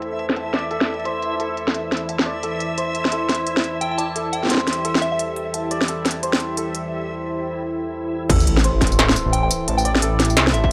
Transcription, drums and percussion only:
0.02 closed hi-hat
0.19 closed hi-hat
0.29 snare
0.36 closed hi-hat
0.54 snare, closed hi-hat
0.59 closed hi-hat
0.71 closed hi-hat
0.81 snare
0.88 closed hi-hat
0.94 closed hi-hat
1.00 closed hi-hat
1.05 closed hi-hat
1.22 closed hi-hat
1.40 closed hi-hat
1.57 closed hi-hat
1.68 snare
1.74 closed hi-hat
1.92 snare, closed hi-hat
1.97 closed hi-hat
2.09 closed hi-hat
2.19 snare
2.43 closed hi-hat
2.60 closed hi-hat
2.78 closed hi-hat
2.95 closed hi-hat
3.05 snare
3.12 closed hi-hat
3.29 snare, closed hi-hat
3.35 closed hi-hat
3.47 closed hi-hat
3.57 snare
3.64 closed hi-hat
3.81 closed hi-hat
3.98 closed hi-hat
4.16 closed hi-hat
4.33 closed hi-hat
4.43 snare
4.45 snare
4.47 snare
4.49 snare, closed hi-hat
4.51 snare
4.54 snare
4.57 snare
4.67 snare, closed hi-hat
4.73 closed hi-hat
4.85 closed hi-hat
4.95 snare
5.02 closed hi-hat
5.19 closed hi-hat
5.36 closed hi-hat
5.54 closed hi-hat
5.71 closed hi-hat
5.81 snare
5.88 closed hi-hat
6.05 snare, closed hi-hat
6.11 closed hi-hat
6.23 closed hi-hat
6.33 snare
6.40 closed hi-hat
6.57 closed hi-hat
6.75 closed hi-hat
8.30 kick, closed hi-hat, crash
8.40 tambourine
8.47 closed hi-hat
8.57 snare
8.64 closed hi-hat
8.81 kick, snare, closed hi-hat
8.87 closed hi-hat
8.92 tambourine
8.99 snare, closed hi-hat
9.09 snare
9.16 closed hi-hat, tambourine
9.33 closed hi-hat
9.51 closed hi-hat, tambourine
9.68 closed hi-hat
9.78 tambourine
9.85 closed hi-hat
9.95 snare
10.02 closed hi-hat
10.20 snare, closed hi-hat
10.25 closed hi-hat
10.30 tambourine
10.37 snare, closed hi-hat
10.47 snare
10.54 closed hi-hat
10.64 kick

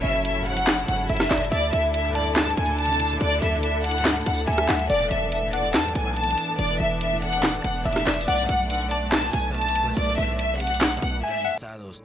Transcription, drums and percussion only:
0.25 closed hi-hat
0.46 closed hi-hat
0.57 closed hi-hat
0.67 snare, clap, closed hi-hat
0.88 closed hi-hat
1.09 closed hi-hat
1.17 cross-stick, snare, closed hi-hat
1.24 closed hi-hat
1.31 snare, clap, closed hi-hat
1.38 closed hi-hat
1.45 closed hi-hat
1.52 closed hi-hat
1.73 closed hi-hat
1.94 closed hi-hat
2.15 closed hi-hat
2.36 snare, clap, closed hi-hat
2.43 closed hi-hat
2.50 closed hi-hat
2.57 closed hi-hat
2.79 closed hi-hat
2.86 closed hi-hat
2.93 closed hi-hat
3.00 closed hi-hat
3.21 closed hi-hat
3.42 open hi-hat
3.63 closed hi-hat
3.84 closed hi-hat
3.91 closed hi-hat
3.98 closed hi-hat
4.05 snare, clap, closed hi-hat
4.11 closed hi-hat
4.16 closed hi-hat
4.21 closed hi-hat
4.26 closed hi-hat
4.48 closed hi-hat
4.53 closed hi-hat
4.58 cross-stick, closed hi-hat
4.63 closed hi-hat
4.69 snare, clap, closed hi-hat
4.79 closed hi-hat
4.90 closed hi-hat
5.11 closed hi-hat
5.32 closed hi-hat
5.53 closed hi-hat
5.74 snare, clap, closed hi-hat
5.81 closed hi-hat
5.88 closed hi-hat
5.95 closed hi-hat
6.17 closed hi-hat
6.24 closed hi-hat
6.31 closed hi-hat
6.38 closed hi-hat
6.59 closed hi-hat
7.01 closed hi-hat
7.22 closed hi-hat
7.33 closed hi-hat
7.43 snare, clap, closed hi-hat
7.64 closed hi-hat
7.86 closed hi-hat
7.93 cross-stick, snare, closed hi-hat
8.00 closed hi-hat
8.07 snare, clap, closed hi-hat
8.14 closed hi-hat
8.21 closed hi-hat
8.28 closed hi-hat
8.49 closed hi-hat
8.70 closed hi-hat
8.91 closed hi-hat
9.12 snare, clap, closed hi-hat
9.19 closed hi-hat
9.26 closed hi-hat
9.33 closed hi-hat
9.54 closed hi-hat
9.62 closed hi-hat
9.69 closed hi-hat
9.76 closed hi-hat
9.97 closed hi-hat
10.18 open hi-hat
10.39 closed hi-hat
10.60 closed hi-hat
10.67 closed hi-hat
10.74 closed hi-hat
10.81 snare, clap, closed hi-hat
10.87 closed hi-hat
10.92 closed hi-hat
10.97 closed hi-hat
11.02 closed hi-hat

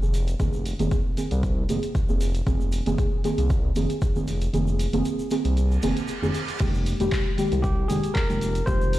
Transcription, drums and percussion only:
0.03 shaker
0.14 open hi-hat, shaker
0.28 closed hi-hat, shaker
0.40 kick, closed hi-hat, shaker
0.53 shaker
0.66 open hi-hat, shaker
0.79 closed hi-hat, shaker
0.91 kick, closed hi-hat, shaker
1.17 open hi-hat, shaker
1.31 closed hi-hat, shaker
1.43 kick, closed hi-hat, shaker
1.69 open hi-hat, shaker
1.83 closed hi-hat, shaker
1.95 kick, closed hi-hat, shaker
2.09 shaker
2.21 open hi-hat, shaker
2.34 closed hi-hat, shaker
2.47 kick, closed hi-hat, shaker
2.61 shaker
2.72 open hi-hat, shaker
2.86 closed hi-hat, shaker
2.98 kick, closed hi-hat, shaker
3.24 open hi-hat, shaker
3.38 closed hi-hat, shaker
3.50 kick, closed hi-hat, shaker
3.76 open hi-hat, shaker
3.90 closed hi-hat, shaker
4.02 kick, closed hi-hat, shaker
4.16 shaker
4.28 open hi-hat, shaker
4.41 closed hi-hat, shaker
4.54 closed hi-hat, shaker
4.67 shaker
4.79 open hi-hat, shaker
4.93 closed hi-hat, shaker
5.05 closed hi-hat, shaker
5.19 shaker
5.31 open hi-hat, shaker
5.45 closed hi-hat, shaker
5.57 closed hi-hat, shaker
5.71 shaker
5.83 open hi-hat, shaker
5.97 closed hi-hat, shaker
6.08 closed hi-hat, shaker
6.23 shaker
6.34 open hi-hat, shaker
6.48 closed hi-hat, shaker
6.60 kick, closed hi-hat, crash, shaker
6.74 shaker
6.86 open hi-hat, shaker
7.00 closed hi-hat, shaker
7.12 kick, clap, closed hi-hat, shaker
7.38 open hi-hat, shaker
7.52 closed hi-hat, shaker
7.64 kick, closed hi-hat, shaker
7.90 open hi-hat, shaker
8.03 closed hi-hat, shaker
8.16 kick, clap, closed hi-hat, shaker
8.30 shaker
8.41 open hi-hat, shaker
8.55 closed hi-hat, shaker
8.67 kick, closed hi-hat, shaker
8.81 shaker
8.93 open hi-hat, shaker

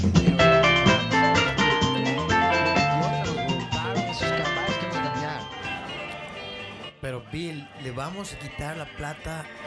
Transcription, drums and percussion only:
0.03 high conga
0.15 floor tom, low conga, shekere
0.27 kick, low conga
0.39 kick, closed hi-hat, muted conga, shekere
0.52 cross-stick
0.63 closed hi-hat, shekere
0.75 closed hi-hat, shekere
0.86 kick, cross-stick, closed hi-hat, muted conga, high conga, shekere
0.99 shekere
1.11 closed hi-hat, shekere
1.23 closed hi-hat, shekere
1.34 kick, cross-stick, closed hi-hat, muted conga, shekere
1.47 shekere
1.58 closed hi-hat, muted conga, high conga, shekere
1.70 cross-stick, closed hi-hat
1.81 kick, closed hi-hat, high conga, shekere
2.05 cross-stick, closed hi-hat, shekere
2.19 closed hi-hat
2.29 kick, closed hi-hat, muted conga, shekere
2.42 cross-stick
2.53 closed hi-hat, shekere
2.65 closed hi-hat, shekere
2.76 kick, cross-stick, closed hi-hat, muted conga, high conga, shekere
3.00 closed hi-hat, low conga, shekere
3.13 closed hi-hat, shekere
3.24 kick, cross-stick, closed hi-hat, muted conga, shekere
3.37 shekere
3.48 closed hi-hat, low conga, shekere
3.60 cross-stick, closed hi-hat
3.71 kick, closed hi-hat, shekere
3.95 cross-stick, closed hi-hat, high conga, shekere
4.07 closed hi-hat
4.19 kick, closed hi-hat, muted conga, shekere
4.31 cross-stick
4.43 closed hi-hat, shekere
4.55 closed hi-hat, shekere
4.67 kick, cross-stick, closed hi-hat, muted conga, high conga, shekere
4.81 shekere
4.91 closed hi-hat, shekere
5.03 closed hi-hat, shekere
5.14 kick, cross-stick, closed hi-hat, muted conga, shekere
5.29 shekere
5.38 closed hi-hat, muted conga, high conga, shekere
5.51 cross-stick, closed hi-hat
5.63 kick, closed hi-hat, high conga, shekere
5.87 cross-stick, closed hi-hat, shekere
5.99 closed hi-hat
6.09 kick, closed hi-hat, muted conga, shekere
6.22 cross-stick, shekere
6.34 closed hi-hat, shekere
6.46 closed hi-hat
6.57 kick, cross-stick, closed hi-hat, muted conga, high conga, shekere
6.82 closed hi-hat, low conga, shekere
6.94 closed hi-hat
7.05 kick, snare, muted conga, shekere
7.17 snare, shekere
7.31 muted conga, low conga
7.42 high tom
7.53 kick, mid tom, shekere
7.77 floor tom, high conga, shekere
7.89 floor tom, shekere

